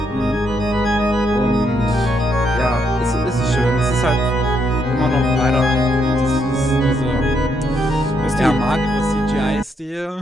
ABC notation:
X:1
M:3/4
L:1/16
Q:1/4=113
K:G#m
V:1 name="Pipe organ"
G,, D G B d B g d B G D, D | A,, D =G c d c =g d c G A, D | B,, D G B d B g d B G B, D | ^B,, D G d f d g d G D ^B, D |
C, C G B D,, B, G B D,, C =G A | G,, B, G B d B g B G B, D, B, |]
V:2 name="Pipe organ" clef=bass
G,,,12 | A,,,12 | B,,,12 | ^B,,,12 |
C,,4 D,,,4 D,,,4 | G,,,12 |]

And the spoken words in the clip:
Mhm. Und ja, ist, ist es schön. Es ist halt immer noch leider, das ist diese eher magere CGI-Stil.